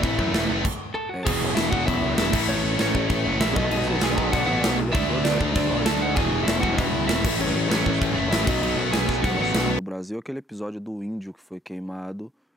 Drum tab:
CC |x-x-x---|x-x-x-xx|x-x-x-x-|x-x-x-x-|
SD |--o-----|--o---o-|--o---o-|--o---o-|
BD |oo--o---|o--oo--o|---oo--o|---oo---|

CC |x-x-x-x-|x-x-x-xx|x-x-x-xx|x-x-x-x-|
SD |--o---o-|--o---o-|--o---o-|--o---o-|
BD |o--oo---|o--oo--o|---oo--o|---oo---|